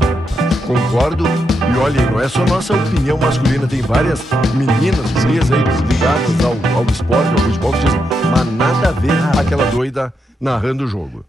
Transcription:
<<
  \new Staff \with { instrumentName = "Clean electric guitar" } { \time 4/4 \key e \minor \tempo 4 = 122 <g b d' g'>16 r8 <g b d' g'>16 r8 <g b d' g'>16 r8. <g b d' g'>16 r8 <g b d' g'>16 <g b d' g'>16 r16 | <dis a c' g'>16 r8 <dis a c' g'>16 r8 <dis a c' g'>16 r8. <dis a c' g'>16 r4 r16 | <dis a c' g'>16 r8 <dis a c' g'>16 r8 <dis a c' g'>16 r8. <dis a c' g'>16 r8 <dis a c' g'>16 <dis a c' g'>16 r16 | r16 <g b d' a'>16 <g b d' g'>16 r8. <g b d' g'>16 r8. <g b d' g'>16 <g b d' g'>16 <g b d' g'>16 r8 <g b d' g'>16 |
<g b d' g'>16 r16 <g b d' a'>16 <g b d' g'>16 r8 <g b d' g'>16 <g b d' g'>16 r8 <g b d' g'>16 r8. <g b d' g'>16 r16 | }
  \new Staff \with { instrumentName = "Fingered electric bass" } { \clef bass \time 4/4 \key e \minor e,8 r16 e16 r8 b,8 r16 e,16 e8 e,8 a,,8 | b,,8 r16 b,8 r16 a,8 r16 b,,16 b,8 b,8 a,,8 | b,,8 r16 b,8 r16 a,8 r16 b,,16 b,8 b,8 dis,8 | e,8 r16 e8 r16 b,8 r16 e,16 e8 e,8 d,8 |
e,8 r16 e8 r16 b,8 r16 e,16 e8 e,8 a,,8 | }
  \new DrumStaff \with { instrumentName = "Drums" } \drummode { \time 4/4 <hh bd>8 hho16 hh16 <hh bd sn>8 hho16 hh16 <hh bd>8 hho16 hh16 <hh bd sn>8 hho16 hh16 | <hh bd>8 hho16 hh16 <hh bd sn>8 hho16 <hh sn>16 <hh bd>8 hho16 hh16 <hh bd sn>8 hho16 hh16 | <hh bd>8 hho16 hh16 <hh bd sn>8 hho16 <hh sn>16 <bd sn>16 sn8 tommh16 <bd toml>8 tomfh16 tomfh16 | <cymc bd>8 hho16 hh16 <hh bd sn>8 hho16 hh16 <hh bd>8 hho16 hh16 <hh bd sn>8 hho16 hh16 |
<hh bd>8 hho16 hh16 <hh bd sn>8 hho16 <hh sn>16 <hh bd>8 hho16 hh16 <hh bd sn>8 hho16 hh16 | }
>>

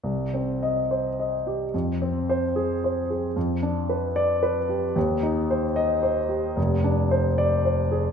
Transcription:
\new Staff \with { instrumentName = "Grand piano" } { \time 6/8 \key c \minor \tempo 4. = 74 << { r4 ees''4 r4 | r4 c''4 r4 | r4. d''4 r8 | r4. ees''4 r8 |
r4. d''4 r8 | } \\ { c,8 c'4 c''8 ees''8 g'8 | f,8 c'4 aes'8 c''8 aes'8 | f,8 d'8 b'4 b'8 g'8 | ees,8 ees'8 c''4 c''8 g'8 |
f,,8 d'8 c''4 c''8 aes'8 | } >> }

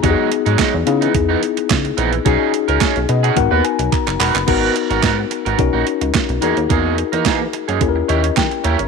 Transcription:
<<
  \new Staff \with { instrumentName = "Tine electric piano" } { \time 4/4 \key gis \minor \tempo 4 = 108 << { r1 | r4. dis''16 fis''16 fis''8 gis''8 ais''8 b''8 | r1 | r2 r8 dis''8 g''8 ais''8 | } \\ { <b dis' fis' g' gis'>4. <b dis' e' gis'>2~ <b dis' e' gis'>8 | <cis' dis' fis' gis'>2 <b dis' fis' ais'>2 | <b dis' fis' ais'>2 <cis' dis' fis' ais'>4. <dis' fis' gis' ais'>8~ | <dis' fis' gis' ais'>2 <cis' e' g' a' ais'>2 | } >> }
  \new Staff \with { instrumentName = "Clean electric guitar" } { \time 4/4 \key gis \minor <fis gis dis'>8 r16 <fis gis dis'>16 <fis gis dis'>16 r8 <e b dis'>16 r16 <e b dis'>16 r4 <e b dis'>16 r16 | <cis' dis' gis'>8 r16 <cis' dis' ais'>16 <cis' dis' gis'>16 r8 <cis' dis' gis'>16 r16 <b fis' b'>16 r4 <b fis' ais'>16 r16 | <b fis' ais'>8 r16 <b fis' ais'>16 <b fis' ais'>16 r8 <b fis' ais'>16 r16 <ais dis' fis'>16 r4 <ais dis' gis'>16 r16 | <ais dis' gis'>8 r16 <ais dis' ais'>16 <ais dis' gis'>16 r8 <ais dis' gis'>16 r8 <cis' e' g'>16 r8. <cis' e' g'>16 r16 | }
  \new Staff \with { instrumentName = "Analog synth bass" } { \clef bass \time 4/4 \key gis \minor e,16 r8 gis,16 r16 e,16 cis8 e,8 r8 cis,8 ais,,8 | b,,16 r8 cis,16 r16 b,,16 b,8 gis,,16 dis,16 r16 b,,16 r16 fis,,16 e,,16 fis,,16 | gis,,8 r16 gis,,16 gis,8 r16 gis,,16 b,,16 ais,,16 r16 cis,16 r16 b,,16 e,16 dis,16 | e,8. e,16 e8 r16 fis,16 dis,8 dis,8 dis16 r16 dis,16 g,,16 | }
  \new DrumStaff \with { instrumentName = "Drums" } \drummode { \time 4/4 <hh bd>8 hh16 hh16 <hc hh bd sn>8 hh16 hh16 <hh bd>8 hh16 hh16 <hc hh bd sn>16 hh16 hh16 hh16 | <hh bd>8 hh16 hh16 <hc hh bd sn>16 hh16 hh16 hh16 <hh bd>8 hh16 hh16 <hc hh bd>16 <hc hh>16 <hc hho>16 <hc hh>16 | <cymc hh bd>8 hh16 hh16 <hc hh bd sn>8 hh16 hh16 <hh bd>8 hh16 hh16 <hc hh bd sn>16 hh16 hh16 hh16 | <hh bd>8 hh16 hh16 <hc hh bd sn>8 hh16 hh16 <hh bd>8 hh16 hh16 <hc hh bd sn>16 hh16 hh16 hh16 | }
>>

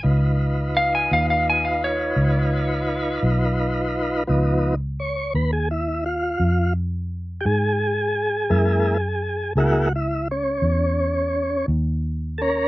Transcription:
<<
  \new Staff \with { instrumentName = "Electric slide guitar" } { \time 12/8 \key des \mixolydian \tempo 4. = 57 r4 f''16 aes''16 f''16 f''16 aes''16 f''16 des''2 r4. | r1. | r1. | }
  \new Staff \with { instrumentName = "Tonewheel organ" } { \time 12/8 \key des \mixolydian <ees' f' ces''>1. | r4 des''8 ces''16 aes'16 fes'8 f'4 r4 <g' aes'>4.~ | <g' aes'>4. ges'8 fes'8 des'2 r4 <des' a' bes'>8 | }
  \new Staff \with { instrumentName = "Tonewheel organ" } { \time 12/8 \key des \mixolydian r1. | <f ces' ees'>8 r1 r4. | <aes bes fes'>8 r4 <aes bes fes'>8 r1 | }
  \new Staff \with { instrumentName = "Fingered electric bass" } { \clef bass \time 12/8 \key des \mixolydian des,4. ees,4. des,4. ces,4. | des,4. ees,4. f,4. aes,4. | ges,4. des,4. fes,4. ees,4. | }
>>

